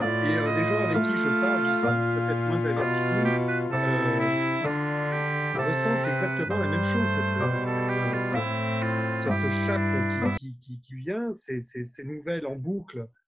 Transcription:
0.00 cello A2, harpsichord A2 C4 D#4 F4, oboe D5
0.05 trumpet F4
0.47 oboe D#5
0.95 cello A3, harpsichord A3, oboe F5
1.83 harpsichord A#3 D4 F4
1.88 harpsichord A#2, cello A#2
2.77 harpsichord B2 D4 G4, cello B2, oboe F4
3.25 oboe G4
3.48 oboe B4
3.72 cello C3, harpsichord C3, trumpet E4, oboe A4
4.20 oboe E4
4.65 harpsichord D3, cello D3, trumpet D4, oboe F4
5.12 oboe G4
5.55 harpsichord C3 E4 G4, cello C3, trumpet C4, oboe A4
6.05 oboe B4
6.50 cello G2, harpsichord G2, trumpet G3, oboe C5
6.98 trumpet A3
7.41 cello B2, harpsichord B2 D4 G4
7.47 trumpet G3
7.66 oboe A4
7.90 oboe G4
8.13 oboe F4
8.33 cello A2, harpsichord C4 F4, oboe E4
8.37 harpsichord A2, trumpet C4
8.83 oboe F4
9.27 harpsichord G2 C4 E4, cello G2
9.31 trumpet E4, oboe G4
9.77 oboe D4
10.22 cello G2, harpsichord G2 B3 D4, oboe E4
10.27 trumpet B3

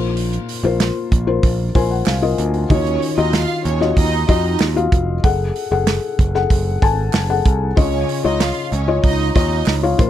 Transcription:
Already playing: picked electric bass A#1, felt piano A#2 F4 A#4 C5
0.00 open hi-hat
0.17 hi-hat pedal, open hi-hat
0.33 hi-hat pedal
0.49 hi-hat pedal, open hi-hat
0.63 picked electric bass A#1, felt piano F4 A#4 C5
0.80 snare, clap, hi-hat pedal, open hi-hat
1.12 picked electric bass A#1, kick, hi-hat pedal, open hi-hat
1.27 felt piano F4 A#4 C5
1.43 picked electric bass A#1, kick, hi-hat pedal, open hi-hat
1.75 picked electric bass A#1, felt piano F4 A#4 C5 G#5, kick, hi-hat pedal, open hi-hat
1.91 felt piano F#5
2.06 picked electric bass C2, felt piano F5, snare, clap, hi-hat pedal, open hi-hat
2.22 felt piano F4 A#4 D#5
2.38 picked electric bass D2, hi-hat pedal, open hi-hat
2.54 open hi-hat
2.70 picked electric bass D#2, felt piano D#3 F4 F#4 D#5, violin section C#4 C#5, kick, hi-hat pedal, open hi-hat
2.86 hi-hat pedal
3.02 hi-hat pedal, open hi-hat
3.18 picked electric bass D#2, violin section D#4 D#5, felt piano F4 F#4 D#5
3.33 violin section F4 F5, snare, clap, hi-hat pedal, open hi-hat
3.65 picked electric bass D#2, violin section C#4 C#5, hi-hat pedal, open hi-hat
3.81 felt piano F4 F#4 D#5, snare
3.97 picked electric bass D#2, violin section D#4 D#5, kick, hi-hat pedal, open hi-hat
4.28 picked electric bass F2, violin section D#4 D#5, felt piano F4 F#4 D#5, kick, hi-hat pedal, open hi-hat
4.45 open hi-hat
4.60 picked electric bass D#2, snare, clap, hi-hat pedal, open hi-hat
4.76 felt piano F4 F#4 F5, hi-hat pedal
4.92 picked electric bass F1, kick, hi-hat pedal, open hi-hat
5.23 picked electric bass F#1, felt piano G#4 A4 F#5, kick, hi-hat pedal, open hi-hat
5.56 hi-hat pedal, open hi-hat
5.71 picked electric bass F#1, felt piano G#4 A4 F#5
5.87 snare, clap, hi-hat pedal, open hi-hat
6.19 picked electric bass F#1, kick, hi-hat pedal, open hi-hat
6.35 felt piano G#4 A4 F#5, snare
6.50 picked electric bass F#1, kick, hi-hat pedal, open hi-hat
6.82 picked electric bass G#1, felt piano A4 G#5 A5, kick, hi-hat pedal, open hi-hat
7.13 picked electric bass F#1, snare, clap, hi-hat pedal, open hi-hat
7.30 felt piano G#4 A4 F#5
7.45 picked electric bass C2, kick, hi-hat pedal, open hi-hat
7.77 picked electric bass C#2, felt piano C#3 F4 C#5 D#5, violin section C#4 C#5, kick, hi-hat pedal, open hi-hat
8.09 hi-hat pedal, open hi-hat
8.24 picked electric bass C#2, violin section D#4 D#5, felt piano F4 C#5 D#5
8.40 violin section F4 F5, snare, clap, hi-hat pedal, open hi-hat
8.72 picked electric bass C#2, violin section C#4 C#5, hi-hat pedal, open hi-hat
8.88 felt piano F4 C#5 D#5
9.04 picked electric bass C#2, violin section D#4 D#5, kick, hi-hat pedal, open hi-hat
9.35 picked electric bass D#2, violin section D#4 D#5, felt piano F4 C#5 D#5, kick, hi-hat pedal, open hi-hat
9.66 picked electric bass C#2, snare, clap, hi-hat pedal, open hi-hat
9.83 felt piano F4 C#5 F5
9.99 picked electric bass A#1, felt piano A#2 F4 A#4 C5, kick, hi-hat pedal, open hi-hat

